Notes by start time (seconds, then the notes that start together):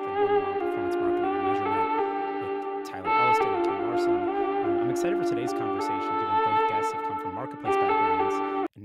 Already playing: D4 G4
0.61 F4
1.24 G4
1.65 A4
1.98 G4
3.06 A4
3.31 D4
3.41 G4
3.56 F4
3.68 G4
3.79 F4
3.92 F4
4.28 G4
4.64 F4
5.47 G4
5.78 A4
6.95 D4
7.66 G4
7.89 A4
8.19 G4